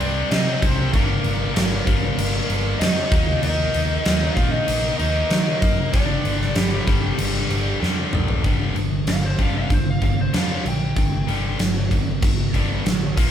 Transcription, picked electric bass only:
0.00 C2
0.31 C3
0.63 C2
0.94 G1
1.25 G1
1.56 G1
1.87 G1
2.18 G1
2.50 G1
2.80 F2
3.12 D#2
3.44 D#2
3.75 D#2
4.06 D#2
4.37 A#2
4.68 A#1
4.99 D#2
5.31 D#3
5.62 F#2
5.94 G1
6.25 G1
6.56 G1
6.87 G1
7.19 G1
7.50 G1
7.82 F2
8.14 A#1
8.44 G1
8.76 G1
9.08 G1
9.39 G1
9.70 G1
10.02 G1
10.33 F2
10.65 A#1
10.97 G1
11.28 G1
11.60 G1
11.91 G1
12.23 G1
12.54 G1
12.87 A1
13.17 A#1

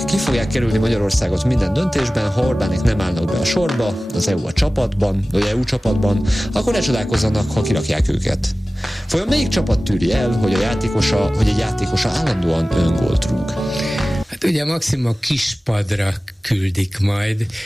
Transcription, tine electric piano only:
Already playing: D3 A3 C#4 F#4
0.70 A3 C#4 D4 A4
2.42 A3 E4 F#4 C#5
3.27 A3 E4 F#4 C#5
4.13 A3 C#4 E4 A4
5.85 A3 B3 D4 F#4
6.71 A3 B3 D4 F#4
7.56 A3 B3 D4 G4
9.27 A3 C#4 E4 F#4
10.13 A3 C#4 E4 F#4
10.99 A3 C#4 E4 A4
12.70 A3 D4 F#4 C#5
13.56 D3 A3 F#4 C#5

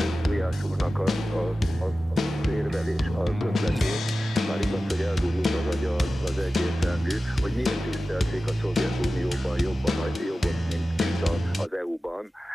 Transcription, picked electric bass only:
Already playing: E1
0.52 G1
1.07 A1
1.62 E2
2.16 D2
2.71 E2
3.27 G#2
3.81 A2
4.35 G2
4.90 E2
5.45 D2
6.00 C2
6.55 E2
7.11 B1
7.66 G1
8.21 A1
8.76 B1
9.32 C2
9.87 D2
10.15 muted picked electric bass stroke
10.43 E2
10.99 F2
11.54 G2

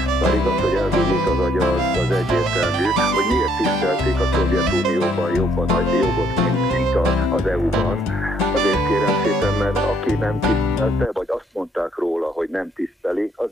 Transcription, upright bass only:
Already playing: C2
0.58 G1
1.27 C2
1.94 B1
2.28 A1
2.62 G1
3.31 D2
3.99 C2
4.67 G2
5.35 F1
6.03 A1
6.36 B1
6.70 C2
7.39 G1
8.06 G1
8.74 D2
9.41 G1
10.09 A1
10.42 B1
10.76 C2

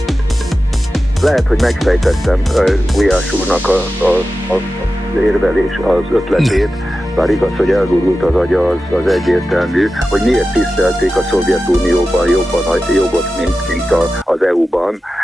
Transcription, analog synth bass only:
0.30 A#1
0.73 A#1
1.16 F2
1.60 D2
2.03 D2
2.46 D2
2.89 C2
3.11 G1
4.83 G1
6.56 A#1
8.29 D2
10.01 G1
11.74 G1
13.47 A#1

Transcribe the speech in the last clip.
Lehet, hogy megfejtettem Gulyás úrnak a, a, a, érvelés, az ötletét, bár igaz, hogy elgurult az agya, az, az egyértelmű, hogy miért tisztelték a Szovjetunióban jobban a jogot, mint, mint a, az EU-ban.